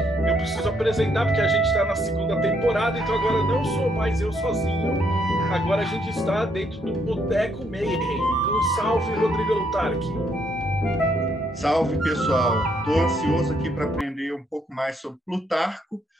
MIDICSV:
0, 0, Header, 1, 5, 480
1, 0, Start_track
1, 0, Tempo, 332779
1, 440, Time_signature, 3, 2, 24, 8
1, 20202, End_track
2, 0, Start_track
2, 0, Title_t, "Flute"
2, 0, Program_c, 0, 73
2, 7, Note_on_c, 0, 74, 86
2, 282, Note_off_c, 0, 74, 0
2, 299, Note_on_c, 0, 76, 90
2, 512, Note_on_c, 0, 78, 82
2, 534, Note_off_c, 0, 76, 0
2, 775, Note_off_c, 0, 78, 0
2, 812, Note_on_c, 0, 71, 49
2, 1003, Note_on_c, 0, 74, 78
2, 1025, Note_off_c, 0, 71, 0
2, 1293, Note_on_c, 0, 78, 88
2, 1314, Note_off_c, 0, 74, 0
2, 1466, Note_on_c, 0, 79, 93
2, 1488, Note_off_c, 0, 78, 0
2, 1759, Note_on_c, 0, 76, 91
2, 1781, Note_off_c, 0, 79, 0
2, 2870, Note_off_c, 0, 76, 0
2, 3371, Note_on_c, 0, 76, 83
2, 3656, Note_on_c, 0, 79, 99
2, 3678, Note_off_c, 0, 76, 0
2, 4335, Note_on_c, 0, 83, 102
2, 4357, Note_off_c, 0, 79, 0
2, 5096, Note_on_c, 0, 81, 90
2, 5117, Note_off_c, 0, 83, 0
2, 5284, Note_on_c, 0, 79, 87
2, 5305, Note_off_c, 0, 81, 0
2, 6038, Note_off_c, 0, 79, 0
2, 6250, Note_on_c, 0, 76, 66
2, 6502, Note_off_c, 0, 76, 0
2, 6533, Note_on_c, 0, 79, 94
2, 7216, Note_on_c, 0, 83, 109
2, 7238, Note_off_c, 0, 79, 0
2, 7950, Note_off_c, 0, 83, 0
2, 7959, Note_on_c, 0, 81, 99
2, 8173, Note_on_c, 0, 79, 98
2, 8194, Note_off_c, 0, 81, 0
2, 8920, Note_off_c, 0, 79, 0
2, 11339, Note_on_c, 0, 82, 96
2, 11532, Note_on_c, 0, 83, 92
2, 11554, Note_off_c, 0, 82, 0
2, 11789, Note_off_c, 0, 83, 0
2, 11798, Note_on_c, 0, 84, 103
2, 11995, Note_on_c, 0, 86, 101
2, 12017, Note_off_c, 0, 84, 0
2, 12270, Note_off_c, 0, 86, 0
2, 12283, Note_on_c, 0, 84, 90
2, 12475, Note_on_c, 0, 83, 98
2, 12497, Note_off_c, 0, 84, 0
2, 12742, Note_off_c, 0, 83, 0
2, 12751, Note_on_c, 0, 81, 89
2, 12941, Note_on_c, 0, 79, 97
2, 12963, Note_off_c, 0, 81, 0
2, 13217, Note_on_c, 0, 81, 95
2, 13239, Note_off_c, 0, 79, 0
2, 13432, Note_on_c, 0, 83, 85
2, 13454, Note_off_c, 0, 81, 0
2, 14188, Note_off_c, 0, 83, 0
2, 14879, Note_on_c, 0, 79, 97
2, 15579, Note_off_c, 0, 79, 0
2, 15631, Note_on_c, 0, 77, 91
2, 15788, Note_off_c, 0, 77, 0
2, 15850, Note_on_c, 0, 76, 92
2, 16011, Note_off_c, 0, 76, 0
2, 17311, Note_on_c, 0, 89, 104
2, 17551, Note_off_c, 0, 89, 0
2, 17574, Note_on_c, 0, 88, 94
2, 17770, Note_on_c, 0, 86, 95
2, 17792, Note_off_c, 0, 88, 0
2, 18040, Note_on_c, 0, 83, 106
2, 18062, Note_off_c, 0, 86, 0
2, 18250, Note_on_c, 0, 79, 94
2, 18271, Note_off_c, 0, 83, 0
2, 18520, Note_off_c, 0, 79, 0
2, 18532, Note_on_c, 0, 81, 96
2, 18715, Note_on_c, 0, 83, 108
2, 18736, Note_off_c, 0, 81, 0
2, 18983, Note_off_c, 0, 83, 0
2, 18992, Note_on_c, 0, 81, 93
2, 19430, Note_off_c, 0, 81, 0
2, 20158, Note_on_c, 0, 84, 98
2, 20202, Note_off_c, 0, 84, 0
2, 20202, End_track
3, 0, Start_track
3, 0, Title_t, "Grand piano"
3, 0, Program_c, 1, 0
3, 239, Note_on_c, 1, 52, 71
3, 252, Note_on_c, 1, 57, 67
3, 252, Note_on_c, 1, 67, 69
3, 253, Note_on_c, 1, 62, 65
3, 256, Note_on_c, 1, 71, 81
3, 412, Note_off_c, 1, 52, 0
3, 418, Note_off_c, 1, 57, 0
3, 418, Note_off_c, 1, 67, 0
3, 419, Note_off_c, 1, 62, 0
3, 420, Note_off_c, 1, 71, 0
3, 1395, Note_on_c, 1, 50, 67
3, 1407, Note_on_c, 1, 61, 58
3, 1408, Note_on_c, 1, 55, 63
3, 1408, Note_on_c, 1, 66, 64
3, 1411, Note_on_c, 1, 69, 73
3, 2116, Note_off_c, 1, 50, 0
3, 2122, Note_off_c, 1, 61, 0
3, 2123, Note_off_c, 1, 55, 0
3, 2123, Note_off_c, 1, 66, 0
3, 2124, Note_off_c, 1, 69, 0
3, 2840, Note_on_c, 1, 52, 63
3, 2847, Note_on_c, 1, 62, 60
3, 2849, Note_on_c, 1, 57, 58
3, 2849, Note_on_c, 1, 67, 60
3, 2851, Note_on_c, 1, 71, 76
3, 3315, Note_on_c, 1, 58, 53
3, 3316, Note_on_c, 1, 53, 55
3, 3325, Note_on_c, 1, 63, 53
3, 3328, Note_on_c, 1, 72, 61
3, 3329, Note_on_c, 1, 68, 54
3, 3558, Note_off_c, 1, 52, 0
3, 3561, Note_off_c, 1, 62, 0
3, 3563, Note_off_c, 1, 57, 0
3, 3563, Note_off_c, 1, 67, 0
3, 3564, Note_off_c, 1, 71, 0
3, 3586, Note_off_c, 1, 53, 0
3, 3586, Note_off_c, 1, 58, 0
3, 3591, Note_off_c, 1, 63, 0
3, 3592, Note_off_c, 1, 72, 0
3, 3593, Note_off_c, 1, 68, 0
3, 3609, Note_on_c, 1, 52, 60
3, 3609, Note_on_c, 1, 57, 54
3, 3611, Note_on_c, 1, 62, 51
3, 3618, Note_on_c, 1, 67, 53
3, 3618, Note_on_c, 1, 71, 65
3, 4645, Note_off_c, 1, 52, 0
3, 4645, Note_off_c, 1, 57, 0
3, 4646, Note_off_c, 1, 62, 0
3, 4649, Note_off_c, 1, 67, 0
3, 4649, Note_off_c, 1, 71, 0
3, 4752, Note_on_c, 1, 50, 72
3, 4752, Note_on_c, 1, 55, 68
3, 4756, Note_on_c, 1, 61, 67
3, 4760, Note_on_c, 1, 69, 84
3, 4764, Note_on_c, 1, 66, 72
3, 5216, Note_off_c, 1, 50, 0
3, 5216, Note_off_c, 1, 55, 0
3, 5218, Note_off_c, 1, 61, 0
3, 5220, Note_off_c, 1, 69, 0
3, 5222, Note_off_c, 1, 66, 0
3, 5239, Note_on_c, 1, 52, 66
3, 5242, Note_on_c, 1, 57, 62
3, 5244, Note_on_c, 1, 62, 62
3, 5247, Note_on_c, 1, 67, 59
3, 5253, Note_on_c, 1, 71, 76
3, 5956, Note_off_c, 1, 52, 0
3, 5958, Note_off_c, 1, 57, 0
3, 5958, Note_off_c, 1, 62, 0
3, 5960, Note_off_c, 1, 67, 0
3, 5963, Note_off_c, 1, 71, 0
3, 6494, Note_on_c, 1, 52, 69
3, 6494, Note_on_c, 1, 62, 67
3, 6495, Note_on_c, 1, 57, 66
3, 6501, Note_on_c, 1, 67, 65
3, 6502, Note_on_c, 1, 71, 76
3, 6943, Note_off_c, 1, 52, 0
3, 6943, Note_off_c, 1, 62, 0
3, 6944, Note_off_c, 1, 57, 0
3, 6947, Note_off_c, 1, 67, 0
3, 6947, Note_off_c, 1, 71, 0
3, 6970, Note_on_c, 1, 61, 70
3, 6972, Note_on_c, 1, 55, 79
3, 6975, Note_on_c, 1, 71, 71
3, 6977, Note_on_c, 1, 66, 72
3, 6983, Note_on_c, 1, 74, 84
3, 7134, Note_off_c, 1, 61, 0
3, 7135, Note_off_c, 1, 55, 0
3, 7137, Note_off_c, 1, 71, 0
3, 7138, Note_off_c, 1, 66, 0
3, 7141, Note_off_c, 1, 74, 0
3, 7629, Note_on_c, 1, 52, 69
3, 7630, Note_on_c, 1, 57, 61
3, 7638, Note_on_c, 1, 67, 59
3, 7639, Note_on_c, 1, 62, 58
3, 7644, Note_on_c, 1, 71, 76
3, 8349, Note_off_c, 1, 52, 0
3, 8349, Note_off_c, 1, 57, 0
3, 8353, Note_off_c, 1, 62, 0
3, 8353, Note_off_c, 1, 67, 0
3, 8356, Note_off_c, 1, 71, 0
3, 8878, Note_on_c, 1, 52, 82
3, 8886, Note_on_c, 1, 57, 80
3, 8888, Note_on_c, 1, 62, 75
3, 8889, Note_on_c, 1, 67, 77
3, 8894, Note_on_c, 1, 73, 97
3, 9047, Note_off_c, 1, 52, 0
3, 9050, Note_off_c, 1, 57, 0
3, 9052, Note_off_c, 1, 62, 0
3, 9052, Note_off_c, 1, 67, 0
3, 9055, Note_off_c, 1, 73, 0
3, 9850, Note_on_c, 1, 52, 75
3, 9850, Note_on_c, 1, 57, 67
3, 9860, Note_on_c, 1, 67, 67
3, 9861, Note_on_c, 1, 62, 67
3, 9861, Note_on_c, 1, 71, 83
3, 10012, Note_off_c, 1, 52, 0
3, 10012, Note_off_c, 1, 57, 0
3, 10017, Note_off_c, 1, 62, 0
3, 10017, Note_off_c, 1, 67, 0
3, 10017, Note_off_c, 1, 71, 0
3, 10322, Note_on_c, 1, 55, 71
3, 10331, Note_on_c, 1, 60, 64
3, 10334, Note_on_c, 1, 65, 70
3, 10335, Note_on_c, 1, 71, 69
3, 10341, Note_on_c, 1, 74, 80
3, 10487, Note_off_c, 1, 55, 0
3, 10492, Note_off_c, 1, 60, 0
3, 10494, Note_off_c, 1, 65, 0
3, 10494, Note_off_c, 1, 71, 0
3, 10497, Note_off_c, 1, 74, 0
3, 11269, Note_on_c, 1, 52, 69
3, 11272, Note_on_c, 1, 57, 67
3, 11273, Note_on_c, 1, 62, 64
3, 11278, Note_on_c, 1, 67, 64
3, 11286, Note_on_c, 1, 71, 73
3, 11441, Note_off_c, 1, 52, 0
3, 11442, Note_off_c, 1, 57, 0
3, 11443, Note_off_c, 1, 62, 0
3, 11445, Note_off_c, 1, 67, 0
3, 11449, Note_off_c, 1, 71, 0
3, 11757, Note_on_c, 1, 53, 62
3, 11758, Note_on_c, 1, 59, 61
3, 11759, Note_on_c, 1, 69, 57
3, 11761, Note_on_c, 1, 64, 55
3, 11767, Note_on_c, 1, 72, 64
3, 11924, Note_off_c, 1, 53, 0
3, 11925, Note_off_c, 1, 59, 0
3, 11925, Note_off_c, 1, 69, 0
3, 11926, Note_off_c, 1, 64, 0
3, 11929, Note_off_c, 1, 72, 0
3, 12717, Note_on_c, 1, 52, 69
3, 12726, Note_on_c, 1, 57, 66
3, 12726, Note_on_c, 1, 62, 60
3, 12728, Note_on_c, 1, 67, 60
3, 12735, Note_on_c, 1, 71, 78
3, 12884, Note_off_c, 1, 52, 0
3, 12889, Note_off_c, 1, 57, 0
3, 12889, Note_off_c, 1, 62, 0
3, 12890, Note_off_c, 1, 67, 0
3, 12893, Note_off_c, 1, 71, 0
3, 13205, Note_on_c, 1, 57, 68
3, 13207, Note_on_c, 1, 52, 81
3, 13213, Note_on_c, 1, 62, 69
3, 13219, Note_on_c, 1, 67, 70
3, 13221, Note_on_c, 1, 69, 83
3, 13368, Note_off_c, 1, 57, 0
3, 13369, Note_off_c, 1, 52, 0
3, 13372, Note_off_c, 1, 62, 0
3, 13375, Note_off_c, 1, 67, 0
3, 13377, Note_off_c, 1, 69, 0
3, 14154, Note_on_c, 1, 52, 77
3, 14164, Note_on_c, 1, 57, 74
3, 14168, Note_on_c, 1, 71, 85
3, 14169, Note_on_c, 1, 62, 69
3, 14170, Note_on_c, 1, 67, 72
3, 14323, Note_off_c, 1, 52, 0
3, 14328, Note_off_c, 1, 57, 0
3, 14330, Note_off_c, 1, 71, 0
3, 14331, Note_off_c, 1, 62, 0
3, 14331, Note_off_c, 1, 67, 0
3, 14638, Note_on_c, 1, 59, 65
3, 14642, Note_on_c, 1, 53, 75
3, 14648, Note_on_c, 1, 64, 67
3, 14650, Note_on_c, 1, 69, 64
3, 14651, Note_on_c, 1, 72, 78
3, 14805, Note_off_c, 1, 59, 0
3, 14807, Note_off_c, 1, 53, 0
3, 14810, Note_off_c, 1, 64, 0
3, 14811, Note_off_c, 1, 69, 0
3, 14812, Note_off_c, 1, 72, 0
3, 15596, Note_on_c, 1, 57, 68
3, 15597, Note_on_c, 1, 52, 70
3, 15604, Note_on_c, 1, 67, 68
3, 15606, Note_on_c, 1, 62, 62
3, 15614, Note_on_c, 1, 71, 76
3, 15765, Note_off_c, 1, 52, 0
3, 15765, Note_off_c, 1, 57, 0
3, 15769, Note_off_c, 1, 67, 0
3, 15770, Note_off_c, 1, 62, 0
3, 15773, Note_off_c, 1, 71, 0
3, 16078, Note_on_c, 1, 55, 71
3, 16086, Note_on_c, 1, 71, 63
3, 16088, Note_on_c, 1, 60, 64
3, 16090, Note_on_c, 1, 65, 62
3, 16093, Note_on_c, 1, 76, 73
3, 16246, Note_off_c, 1, 55, 0
3, 16250, Note_off_c, 1, 71, 0
3, 16251, Note_off_c, 1, 60, 0
3, 16252, Note_off_c, 1, 65, 0
3, 16253, Note_off_c, 1, 76, 0
3, 17041, Note_on_c, 1, 50, 72
3, 17051, Note_on_c, 1, 65, 70
3, 17053, Note_on_c, 1, 55, 67
3, 17053, Note_on_c, 1, 60, 69
3, 17058, Note_on_c, 1, 71, 81
3, 17208, Note_off_c, 1, 50, 0
3, 17213, Note_off_c, 1, 65, 0
3, 17214, Note_off_c, 1, 55, 0
3, 17214, Note_off_c, 1, 60, 0
3, 17216, Note_off_c, 1, 71, 0
3, 17520, Note_on_c, 1, 52, 74
3, 17525, Note_on_c, 1, 57, 74
3, 17528, Note_on_c, 1, 62, 69
3, 17531, Note_on_c, 1, 72, 88
3, 17535, Note_on_c, 1, 67, 76
3, 17688, Note_off_c, 1, 52, 0
3, 17691, Note_off_c, 1, 57, 0
3, 17692, Note_off_c, 1, 62, 0
3, 17694, Note_off_c, 1, 72, 0
3, 17696, Note_off_c, 1, 67, 0
3, 18669, Note_on_c, 1, 55, 73
3, 18674, Note_on_c, 1, 60, 71
3, 18676, Note_on_c, 1, 71, 71
3, 18680, Note_on_c, 1, 65, 71
3, 18680, Note_on_c, 1, 76, 82
3, 18940, Note_off_c, 1, 55, 0
3, 18943, Note_off_c, 1, 60, 0
3, 18944, Note_off_c, 1, 71, 0
3, 18946, Note_off_c, 1, 65, 0
3, 18946, Note_off_c, 1, 76, 0
3, 19145, Note_on_c, 1, 50, 78
3, 19147, Note_on_c, 1, 55, 66
3, 19157, Note_on_c, 1, 71, 87
3, 19159, Note_on_c, 1, 60, 73
3, 19159, Note_on_c, 1, 65, 68
3, 19419, Note_off_c, 1, 50, 0
3, 19420, Note_off_c, 1, 55, 0
3, 19425, Note_off_c, 1, 71, 0
3, 19426, Note_off_c, 1, 60, 0
3, 19426, Note_off_c, 1, 65, 0
3, 19935, Note_on_c, 1, 53, 82
3, 19942, Note_on_c, 1, 59, 69
3, 19943, Note_on_c, 1, 69, 71
3, 19944, Note_on_c, 1, 74, 81
3, 19947, Note_on_c, 1, 64, 75
3, 20202, Note_off_c, 1, 53, 0
3, 20202, Note_off_c, 1, 59, 0
3, 20202, Note_off_c, 1, 64, 0
3, 20202, Note_off_c, 1, 69, 0
3, 20202, Note_off_c, 1, 74, 0
3, 20202, End_track
4, 0, Start_track
4, 0, Title_t, "Upright bass"
4, 0, Program_c, 2, 32
4, 0, Note_on_c, 2, 37, 89
4, 422, Note_off_c, 2, 37, 0
4, 442, Note_on_c, 2, 40, 76
4, 907, Note_off_c, 2, 40, 0
4, 924, Note_on_c, 2, 45, 91
4, 1388, Note_off_c, 2, 45, 0
4, 1398, Note_on_c, 2, 43, 88
4, 1864, Note_off_c, 2, 43, 0
4, 1874, Note_on_c, 2, 40, 81
4, 2343, Note_off_c, 2, 40, 0
4, 2353, Note_on_c, 2, 38, 92
4, 2822, Note_off_c, 2, 38, 0
4, 2828, Note_on_c, 2, 37, 91
4, 3299, Note_off_c, 2, 37, 0
4, 3305, Note_on_c, 2, 35, 81
4, 3777, Note_off_c, 2, 35, 0
4, 3789, Note_on_c, 2, 33, 92
4, 3950, Note_on_c, 2, 31, 54
4, 3972, Note_off_c, 2, 33, 0
4, 4095, Note_off_c, 2, 31, 0
4, 4103, Note_on_c, 2, 28, 67
4, 4255, Note_off_c, 2, 28, 0
4, 4263, Note_on_c, 2, 30, 85
4, 4736, Note_off_c, 2, 30, 0
4, 4748, Note_on_c, 2, 31, 83
4, 5210, Note_off_c, 2, 31, 0
4, 5219, Note_on_c, 2, 33, 91
4, 5693, Note_off_c, 2, 33, 0
4, 5705, Note_on_c, 2, 37, 85
4, 6175, Note_off_c, 2, 37, 0
4, 6184, Note_on_c, 2, 35, 80
4, 6654, Note_off_c, 2, 35, 0
4, 6669, Note_on_c, 2, 40, 85
4, 7137, Note_off_c, 2, 40, 0
4, 7146, Note_on_c, 2, 42, 93
4, 7614, Note_off_c, 2, 42, 0
4, 7629, Note_on_c, 2, 47, 85
4, 8096, Note_off_c, 2, 47, 0
4, 8115, Note_on_c, 2, 45, 90
4, 8578, Note_off_c, 2, 45, 0
4, 8587, Note_on_c, 2, 42, 93
4, 8745, Note_off_c, 2, 42, 0
4, 8745, Note_on_c, 2, 40, 62
4, 8886, Note_off_c, 2, 40, 0
4, 8895, Note_on_c, 2, 38, 66
4, 9044, Note_off_c, 2, 38, 0
4, 9053, Note_on_c, 2, 40, 85
4, 9338, Note_off_c, 2, 40, 0
4, 9546, Note_on_c, 2, 38, 99
4, 9825, Note_off_c, 2, 38, 0
4, 10019, Note_on_c, 2, 35, 96
4, 10489, Note_off_c, 2, 35, 0
4, 10502, Note_on_c, 2, 33, 76
4, 10970, Note_off_c, 2, 33, 0
4, 10979, Note_on_c, 2, 35, 93
4, 11442, Note_off_c, 2, 35, 0
4, 11451, Note_on_c, 2, 36, 91
4, 11924, Note_off_c, 2, 36, 0
4, 11939, Note_on_c, 2, 38, 87
4, 12408, Note_off_c, 2, 38, 0
4, 12420, Note_on_c, 2, 41, 91
4, 12889, Note_off_c, 2, 41, 0
4, 12900, Note_on_c, 2, 40, 92
4, 13181, Note_off_c, 2, 40, 0
4, 13378, Note_on_c, 2, 38, 80
4, 13848, Note_off_c, 2, 38, 0
4, 13855, Note_on_c, 2, 36, 88
4, 14326, Note_off_c, 2, 36, 0
4, 14341, Note_on_c, 2, 35, 93
4, 14810, Note_off_c, 2, 35, 0
4, 14817, Note_on_c, 2, 33, 84
4, 15288, Note_off_c, 2, 33, 0
4, 15300, Note_on_c, 2, 31, 93
4, 15766, Note_off_c, 2, 31, 0
4, 15775, Note_on_c, 2, 35, 95
4, 15936, Note_off_c, 2, 35, 0
4, 15936, Note_on_c, 2, 33, 60
4, 16094, Note_off_c, 2, 33, 0
4, 16103, Note_on_c, 2, 31, 63
4, 16255, Note_off_c, 2, 31, 0
4, 16263, Note_on_c, 2, 38, 84
4, 16544, Note_off_c, 2, 38, 0
4, 16741, Note_on_c, 2, 40, 99
4, 17211, Note_off_c, 2, 40, 0
4, 17227, Note_on_c, 2, 41, 96
4, 17695, Note_off_c, 2, 41, 0
4, 17701, Note_on_c, 2, 43, 82
4, 18172, Note_off_c, 2, 43, 0
4, 18192, Note_on_c, 2, 45, 94
4, 18659, Note_off_c, 2, 45, 0
4, 18669, Note_on_c, 2, 41, 92
4, 19138, Note_off_c, 2, 41, 0
4, 19147, Note_on_c, 2, 38, 91
4, 19617, Note_off_c, 2, 38, 0
4, 19626, Note_on_c, 2, 33, 98
4, 20098, Note_off_c, 2, 33, 0
4, 20104, Note_on_c, 2, 36, 97
4, 20202, Note_off_c, 2, 36, 0
4, 20202, End_track
5, 0, Start_track
5, 0, Title_t, "Muted upright bass strokes"
5, 9358, Note_on_c, 9, 29, 43
5, 9503, Note_off_c, 9, 29, 0
5, 9845, Note_on_c, 9, 29, 43
5, 9989, Note_off_c, 9, 29, 0
5, 13197, Note_on_c, 9, 29, 39
5, 13341, Note_off_c, 9, 29, 0
5, 16568, Note_on_c, 9, 29, 45
5, 16712, Note_off_c, 9, 29, 0
5, 20202, End_track
0, 0, End_of_file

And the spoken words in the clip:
Eu preciso apresentar, porque a gente está na segunda temporada, então agora não sou mais eu sozinho, agora a gente está dentro do Boteco Mayhem. Então, salve, Rodrigo Lutarque. Salve, pessoal. Estou ansioso aqui para aprender um pouco mais sobre Plutarco.